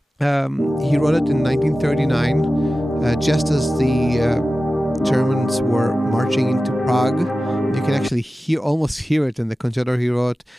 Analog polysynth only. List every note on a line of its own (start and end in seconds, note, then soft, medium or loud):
0.58 4.95 A#3 medium
0.58 4.95 D4 medium
0.58 4.95 D#4 medium
0.58 4.96 G4 medium
4.99 8.08 G#3 medium
4.99 8.08 C4 medium
4.99 8.08 D#4 medium
4.99 8.08 G4 medium